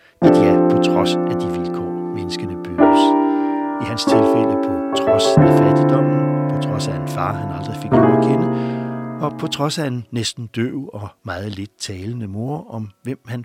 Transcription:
grand piano
0.22 F3 C4 D4 G4
0.27 A4
2.78 D4 E4 G4
2.83 A#4
4.07 C#4 E4 G4
4.12 A4
4.93 G4 C#5
5.07 A4 E5
5.24 G4 C#5
5.37 D3 C4 E4 F4
5.42 A4
7.91 C3 A#3 D#4 E4
7.97 F#4
8.03 G#4

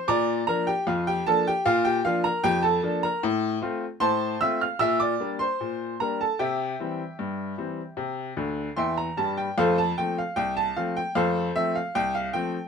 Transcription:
upright piano
0.08 A#2 D5 A#5 D6
0.47 F3 A#3 D4 A#4 A#5
0.67 G4 G5
0.87 F2 F4 F5
1.07 G4 G5
1.27 F3 A#3 D4 A4 A5
1.47 G4 G5
1.65 A#2 F4 F5
1.85 G4 G5
2.05 F3 A#3 D4 F4 F5
2.24 A#4 A#5
2.44 F2 G4 G5
2.63 A4 A5
2.83 F3 A#3 D4
3.03 A#4 A#5
3.23 A2
3.61 A3 C4 F4
4.00 A2 C5 A5 C6
4.41 A3 C4 F4 E5 E6
4.61 F5 F6
4.79 A#2 E5 E6
5.00 D5 D6
5.20 G3 A#3 D4
5.39 C5 C6
5.61 A#2
6.00 G3 A#3 D4 A#4 A#5
6.21 A4 A5
6.39 C3 G4 E5 G5
6.79 E3 G3 C4
7.19 G2
7.58 E3 G3 C4
7.97 C3
8.37 D2 D3
8.76 E2 E3 E5 G5 C6
8.97 A#5
9.17 G2 G3 A5
9.37 G5
9.58 F2 A3 A4 C5 F5
9.78 A5
9.98 F3 A3 C4 G5
10.18 F5
10.36 C2 G5
10.57 A5
10.76 F3 A3 C4 F5
10.97 G5
11.15 F2 A3 A4 C5 F5
11.56 F3 A3 C4 E5
11.75 F5
11.95 C2 G5
12.15 F5
12.33 F3 A3 C4 G5

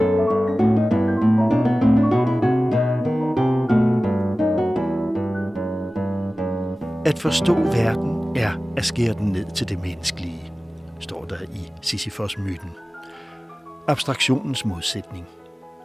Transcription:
nylon-string guitar
0.00 F#2 B3 A4
0.30 G2
0.59 A2 F#4
0.77 D#4
0.91 G2 B3 E4
1.21 A2
1.50 B2 D4
1.65 B3
1.81 A2 C4
1.96 D4
2.11 B2 F#4
2.27 E4
2.42 C3 F#4
2.71 B2 B3 D#4
3.05 D#3
3.37 C3 G4
3.69 B2 A3 F#4
4.04 G2
4.39 F#2 D#4
4.58 F#4
4.76 E2 G3 E4
5.15 G2
5.55 F#2
5.96 G2
6.38 F#2
6.81 E2
7.26 E2
7.41 G3
7.49 B3
7.57 E4
7.65 G4

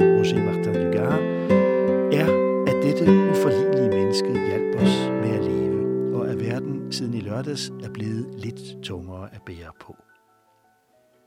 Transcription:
nylon-string guitar
Already playing: F3 A3 C4 A4
0.00 G4
0.36 A4
0.74 C4
1.11 A3
1.49 G3 C5
1.88 C4
2.27 C5
2.67 C5
3.06 G3 D4 G4 B4
3.48 D4
3.92 B4
4.35 A4
4.78 C3 G3 E4
4.84 G4 A4

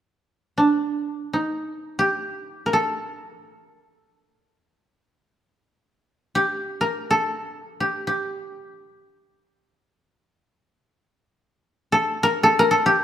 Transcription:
koto
0.58 D4
1.33 D#4
1.99 G4
2.66 A#4
2.73 A4
6.35 G4
6.81 A#4
7.11 A4
7.80 G4
8.07 G4
11.92 A4
12.23 A#4
12.43 A4
12.59 A#4
12.71 A4
12.86 G4

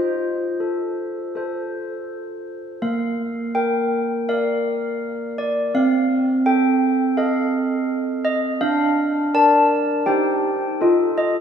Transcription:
handbells
Already playing: F4 C5
0.60 A4
1.35 A4 C5
2.82 A#3 F5
3.55 A#4 G5
4.29 A#4 D5 F5
5.38 D5
5.74 C4 F5
6.46 A4 G5
7.17 A4 D#5 F5
8.25 D#5
8.61 D4 F5
9.34 A#4 D5 A5
10.06 D#4 G4 C5 G5
10.81 F4 A4 D#5
11.18 D#5

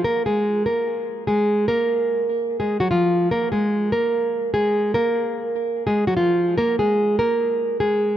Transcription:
nylon-string guitar
0.04 A#3 A#4
0.26 G#3 G#4
0.66 A#3 A#4
1.27 G#3 G#4
1.68 A#3 A#4
2.60 G#3 G#4
2.80 F#3 F#4
2.91 F3 F4
3.31 A#3 A#4
3.52 G#3 G#4
3.92 A#3 A#4
4.54 G#3 G#4
4.94 A#3 A#4
5.87 G#3 G#4
6.07 F#3 F#4
6.17 F3 F4
6.58 A#3 A#4
6.79 G#3 G#4
7.19 A#3 A#4
7.80 G#3 G#4

